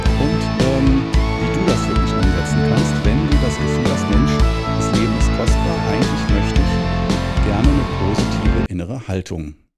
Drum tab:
HH |o-o-o-o-|o-o-o-o-|o-o-o-o-|o-o-o-o-|
SD |--o---o-|--o---o-|--o---o-|--o---o-|
BD |o--oo--o|o--oo--o|o--oo--o|o--oo--o|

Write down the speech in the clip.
und ähm, wie du das wirklich umsetzen kannst, wenn du das Gefühl hast, Mensch, das Leben ist kostbar, eigentlich möchte ich gerne eine positive innere Haltung